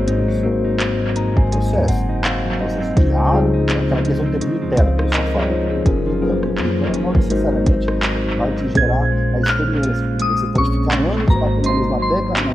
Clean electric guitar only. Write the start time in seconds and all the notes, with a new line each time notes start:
Already playing: G#3 C4
0.07 G#2 D#4
0.28 F#3
0.43 C4
0.64 D#4
0.80 C4
1.01 F#3
1.16 D#4
1.37 C4
1.52 G#2 D#4
1.73 F#3
1.88 C4
2.09 D#4
2.24 C4
2.45 F#3
2.60 D#4
2.81 C4
2.97 C#3 D#4
3.17 F3
3.32 C4
3.54 D#4
3.69 C4
3.89 F3
4.05 D#4
4.26 C4
4.41 C#3 D#4
4.62 F3
4.77 C4
4.98 D#4
5.13 C4
5.34 F3
5.50 D#4
5.71 C4
5.86 F#2 C#4
6.07 F3
6.22 A#3
6.43 C#4
6.58 A#3
6.79 F3
6.94 C#4
7.15 A#3
7.30 G#2 D#4
7.51 F#3
7.67 C4
7.88 D#4
8.03 C4
8.24 F#3
8.39 D#4
8.60 C4
8.75 A#2 F4
9.11 G#3
9.47 C#4
9.83 F4
10.20 G#3
10.56 C#4
10.92 G#3
11.28 G#2
11.64 G#2 D#4
12.00 F#3
12.36 C4